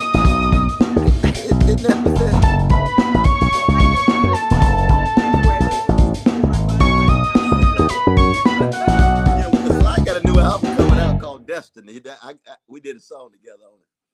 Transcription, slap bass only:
0.14 0.25 A1 medium
0.25 0.49 B1 medium
0.52 0.67 B1 medium
0.80 muted slap bass stroke soft
0.96 1.06 D#2 medium
1.23 1.33 C#2 medium
1.35 muted slap bass stroke soft
1.51 1.75 B1 medium
2.06 2.15 D#2 medium
2.16 2.30 F#1 medium
2.32 2.42 E1 medium
2.43 2.67 F#1 loud
2.70 2.85 F#1 loud
2.98 muted slap bass stroke medium
3.14 3.24 A1 medium
3.41 3.51 B1 medium
3.52 muted slap bass stroke soft
3.68 3.92 C#2 medium
4.23 4.33 F#2 medium
4.51 4.62 E1 medium
4.62 4.86 F#1 loud
4.89 5.04 F#1 medium
5.17 muted slap bass stroke soft
5.33 5.43 C#2 medium
5.60 5.70 B1 medium
5.72 muted slap bass stroke soft
5.89 6.12 A1 medium
6.43 6.52 C#2 medium
6.53 6.69 G#1 medium
6.69 6.79 A1 medium
6.80 7.04 B1 loud
7.08 7.22 B1 medium
7.36 muted slap bass stroke soft
7.52 7.61 C#2 loud
7.79 7.88 D#2 medium
7.91 muted slap bass stroke medium
8.07 8.30 F#2 medium
8.60 8.70 B2 medium
8.87 8.99 A1 medium
8.99 9.23 B1 loud
9.26 9.40 B1 medium
9.53 muted slap bass stroke soft
9.70 9.79 D#2 medium
9.97 10.07 C#2 medium
10.08 muted slap bass stroke medium
10.24 10.48 B1 medium
10.79 10.88 D#2 medium
10.89 11.15 F#1 loud

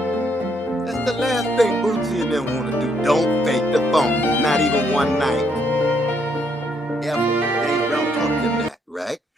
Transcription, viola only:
0.00 0.65 A4 soft
1.45 1.97 A#4 soft
1.95 2.45 F4 soft
2.46 2.95 G4 soft
2.96 3.24 F4 soft
3.22 3.49 D#4 soft
3.47 3.75 F4 soft
3.73 3.97 G4 soft
3.97 4.50 F4 medium
4.48 5.02 G4 medium
5.01 5.53 A4 soft
5.54 6.86 A#4 soft
7.16 8.19 D5 soft
8.18 8.68 A#4 soft

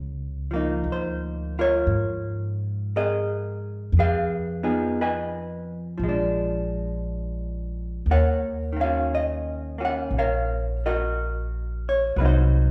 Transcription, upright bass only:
0.00 0.80 C#2 medium
0.84 1.83 D2 medium
1.87 3.89 G#2 medium
3.92 5.94 F2 medium
5.99 8.02 A#1 medium
8.06 10.08 D#2 medium
10.11 12.12 A#1 medium
12.16 12.70 C2 medium

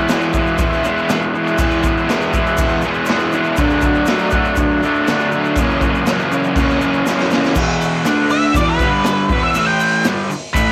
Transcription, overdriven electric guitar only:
0.00 0.11 B3 medium
0.00 0.11 E4 medium
0.10 0.59 E3 medium
0.10 0.38 G#3 medium
0.10 0.36 B3 loud
0.10 0.34 E4 medium
0.35 0.59 G#3 medium
0.35 0.60 B3 medium
0.35 0.61 E4 medium
0.60 0.86 E3 medium
0.60 0.85 G#3 medium
0.60 0.85 B3 medium
0.60 0.83 E4 medium
0.85 1.09 E3 medium
0.85 1.10 G#3 medium
0.85 1.10 B3 medium
0.85 1.11 E4 medium
1.10 1.58 E3 medium
1.10 1.36 G#3 medium
1.10 1.34 B3 medium
1.10 1.33 E4 medium
1.34 1.59 G#3 medium
1.34 1.60 B3 medium
1.34 1.61 E4 medium
1.59 2.07 E3 medium
1.59 1.85 G#3 medium
1.59 1.84 B3 medium
1.59 1.82 E4 medium
1.83 2.09 G#3 medium
1.83 2.09 B3 medium
1.83 2.11 E4 medium
2.08 2.58 E3 medium
2.08 2.35 G#3 loud
2.08 2.34 B3 loud
2.08 2.33 E4 loud
2.34 2.59 G#3 medium
2.34 2.60 B3 medium
2.34 2.60 E4 medium
2.59 2.85 E3 medium
2.59 2.85 G#3 medium
2.59 2.84 B3 medium
2.59 2.83 E4 medium
2.84 3.07 E3 medium
2.84 3.08 G#3 medium
2.84 3.09 B3 medium
2.84 3.10 E4 medium
3.08 3.57 E3 medium
3.08 3.34 G#3 medium
3.08 3.33 B3 medium
3.08 3.32 E4 medium
3.33 3.58 G#3 medium
3.33 3.57 B3 medium
3.33 3.57 E4 medium
3.58 4.07 D3 medium
3.58 3.85 F#3 medium
3.58 3.83 A3 medium
3.58 3.81 D4 loud
3.82 4.08 F#3 medium
3.82 4.09 A3 medium
3.82 4.09 D4 medium
4.08 4.56 D3 medium
4.08 4.35 F#3 loud
4.08 4.33 A3 loud
4.08 4.31 D4 loud
4.32 4.58 F#3 medium
4.32 4.59 A3 medium
4.32 4.59 D4 medium
4.57 4.84 D3 medium
4.57 4.83 F#3 medium
4.57 4.82 A3 medium
4.57 4.81 D4 medium
4.82 5.07 D3 medium
4.82 5.07 F#3 medium
4.82 5.08 A3 medium
4.82 5.09 D4 medium
5.08 5.56 D3 medium
5.08 5.35 F#3 medium
5.08 5.33 A3 medium
5.08 5.32 D4 medium
5.33 5.58 F#3 medium
5.33 5.57 A3 medium
5.33 5.56 D4 medium
5.57 6.06 F#2 medium
5.57 6.07 C#3 medium
5.57 5.84 E3 medium
5.57 5.83 A#3 loud
5.57 5.81 C#4 medium
5.83 6.07 E3 medium
5.83 6.08 A#3 medium
5.83 6.08 C#4 medium
6.07 6.57 F#2 loud
6.07 6.56 C#3 loud
6.07 6.33 E3 medium
6.07 6.32 A#3 medium
6.07 6.31 C#4 loud
6.32 6.57 E3 medium
6.32 6.58 A#3 medium
6.32 6.59 C#4 medium
6.57 6.82 C#3 medium
6.57 6.82 E3 medium
6.57 6.81 A#3 medium
6.57 6.80 C#4 medium
6.81 7.33 F#2 medium
6.81 7.06 C#3 medium
6.81 7.07 E3 medium
6.81 7.08 A#3 medium
6.81 7.08 C#4 loud
7.07 7.55 C#3 medium
7.07 7.33 E3 medium
7.07 7.32 A#3 medium
7.07 7.30 C#4 medium
7.31 7.56 E3 medium
7.31 7.55 A#3 medium
7.31 7.55 C#4 medium
7.56 8.05 E2 medium
7.56 8.05 B2 medium
7.56 8.06 E3 loud
8.05 8.54 D3 medium
8.05 8.55 A3 loud
8.05 8.55 D4 loud
8.56 8.80 E2 loud
8.56 8.81 B2 medium
8.56 8.81 E3 loud
8.82 9.30 G2 medium
8.82 9.31 D3 loud
8.82 9.30 G3 loud
9.31 9.55 E2 loud
9.31 9.55 B2 loud
9.31 9.54 E3 loud
9.55 10.04 A2 medium
9.55 10.04 E3 medium
9.55 10.04 A3 medium
10.05 10.29 G2 medium
10.05 10.29 D3 medium
10.05 10.29 G3 medium
10.30 muted overdriven electric guitar stroke medium
10.54 10.71 A2 loud
10.54 10.71 E3 loud
10.54 10.71 A3 loud

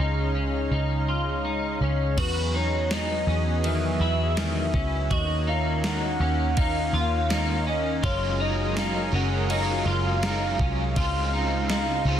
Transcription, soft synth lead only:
1.82 2.20 C#5 medium
2.18 2.58 B4 loud
2.56 2.95 C#5 medium
2.93 3.68 D#5 loud
3.66 4.75 E5 loud
4.76 5.14 E5 loud
5.13 5.50 D#5 loud
5.49 5.88 F5 loud
5.87 6.59 F#5 loud
6.59 7.64 F5 loud
7.69 8.06 D#5 loud
8.05 8.41 C#5 loud
8.41 8.80 D#5 loud
8.78 9.16 F5 loud
9.15 9.53 F#5 loud
9.51 10.97 F5 loud
10.98 12.19 F5 loud

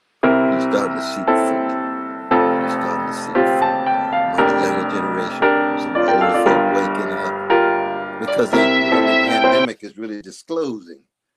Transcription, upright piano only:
0.23 2.27 C2 medium
0.23 2.27 C3 soft
0.23 1.00 C4 medium
0.23 1.00 E4 medium
0.23 1.01 A#4 medium
1.27 2.04 C4 medium
1.27 2.05 E4 medium
1.27 2.04 A4 medium
2.31 4.34 F1 medium
2.31 4.34 F2 soft
2.31 3.08 C4 medium
2.31 3.08 F4 medium
2.31 3.08 A4 medium
3.35 4.12 C4 medium
3.35 4.12 F4 medium
3.35 4.12 G4 medium
3.62 3.85 A5 medium
3.87 4.11 G5 medium
4.13 4.37 F5 medium
4.38 6.42 F1 soft
4.38 6.42 F2 medium
4.38 5.15 D4 medium
4.38 5.15 G4 medium
4.38 5.15 A#4 medium
5.42 6.19 D4 medium
5.42 5.94 G4 medium
5.42 5.94 A#4 medium
5.95 6.07 F4 soft
5.95 6.07 D5 medium
6.08 6.20 A#4 soft
6.08 6.20 G5 medium
6.21 6.33 A4 soft
6.21 6.33 F5 medium
6.34 6.44 F4 soft
6.34 6.58 D5 soft
6.46 8.49 G1 medium
6.46 8.49 G2 medium
6.46 7.23 F4 medium
6.46 7.23 G4 medium
6.46 7.23 A#4 medium
7.50 8.27 F4 medium
7.50 8.27 G4 medium
7.50 8.27 A#4 medium
8.53 9.65 C2 soft
8.53 9.65 C3 soft
8.53 8.82 C4 soft
8.53 8.82 E4 soft
8.53 8.82 A#4 medium
8.91 9.31 C4 medium
8.91 9.30 E4 medium
8.91 9.31 A4 medium
9.44 9.63 C4 medium
9.44 9.63 E4 medium
9.44 9.63 C5 medium

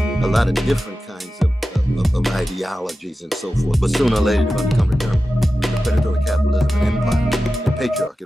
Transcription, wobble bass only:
0.00 0.14 C#2 medium
0.15 0.35 D#1 medium
0.36 0.77 D#1 loud
1.84 2.04 D#1 medium
2.05 2.46 D#1 loud
3.53 3.73 D#1 medium
3.74 4.17 D#1 loud
4.16 4.52 C#2 loud
4.50 4.78 D#1 medium
4.79 5.42 D#1 loud
5.43 5.84 D#1 loud
5.85 6.90 C#2 medium
6.91 7.11 D#1 medium
7.12 7.53 D#1 loud

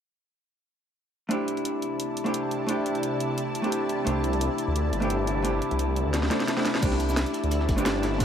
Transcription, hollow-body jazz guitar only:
1.29 2.23 A3 medium
1.29 2.24 C4 medium
1.29 2.24 D4 medium
1.29 2.25 E4 medium
1.33 2.25 G4 medium
2.24 2.65 A3 medium
2.24 2.66 C4 medium
2.24 2.67 D4 medium
2.24 2.67 E4 medium
2.28 2.68 G4 medium
2.67 3.61 A3 medium
2.67 3.61 C4 medium
2.67 3.62 D4 medium
2.67 3.63 E4 medium
2.71 3.63 G4 medium
3.62 4.03 A3 medium
3.62 4.04 C4 medium
3.62 4.05 D4 medium
3.62 4.05 E4 medium
3.66 4.06 G4 medium
4.04 4.99 A3 medium
4.04 4.99 C4 medium
4.04 5.00 D4 medium
4.04 5.00 E4 medium
4.09 5.01 G4 medium
5.00 5.41 A3 medium
5.00 5.42 C4 medium
5.00 5.43 D4 medium
5.00 5.43 E4 medium
5.04 5.44 G4 medium
5.42 6.28 A3 medium
5.42 6.29 C4 medium
5.42 6.29 D4 medium
5.42 6.30 E4 medium
5.47 6.30 G4 loud
6.30 6.55 A3 medium
6.30 6.55 C4 medium
6.30 6.55 D4 medium
6.30 6.55 E4 medium
6.30 6.56 A4 loud
6.56 6.79 A3 medium
6.56 6.80 C4 medium
6.56 6.81 D4 medium
6.56 6.81 E4 medium
6.56 6.81 A4 loud
6.81 7.75 A3 medium
6.81 7.75 C4 medium
6.81 7.76 D4 medium
6.81 7.76 E4 medium
6.85 7.77 G4 loud
7.76 8.17 A3 medium
7.76 8.18 C4 medium
7.76 8.19 D4 medium
7.76 8.19 E4 medium
7.80 8.20 G4 loud
8.18 8.25 A3 medium
8.18 8.25 C4 medium
8.18 8.25 D4 medium
8.18 8.25 E4 medium

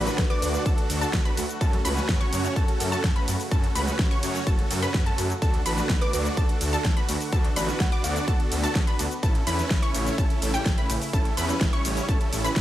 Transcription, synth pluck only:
0.00 0.27 B5 medium
0.30 0.63 D6 loud
0.66 0.99 A5 medium
1.01 1.15 A5 medium
1.25 1.38 B5 medium
1.61 1.81 A5 loud
1.85 2.18 B5 loud
2.21 2.53 C#6 medium
2.56 2.89 A5 medium
2.92 3.05 A5 medium
3.16 3.29 B5 medium
3.51 3.72 A5 loud
3.75 4.08 B5 medium
4.11 4.44 C#6 loud
4.47 4.80 A5 medium
4.82 5.03 B5 loud
5.06 5.19 A5 medium
5.42 5.62 A5 loud
5.66 5.99 B5 medium
6.02 6.34 D6 loud
6.37 6.70 A5 medium
6.73 6.86 A5 medium
6.97 7.10 B5 medium
7.32 7.53 A5 loud
7.56 7.89 B5 medium
7.92 8.25 D6 loud
8.28 8.61 A5 medium
8.63 8.77 A5 loud
8.87 9.00 B5 medium
9.23 9.43 A5 loud
9.47 9.80 B5 medium
9.82 10.15 C#6 loud
10.18 10.51 A5 medium
10.54 10.67 G5 loud
10.78 10.91 B5 medium
11.13 11.34 A5 loud
11.37 11.70 B5 loud
11.73 12.06 C#6 loud
12.09 12.41 A5 loud
12.44 12.61 B5 loud

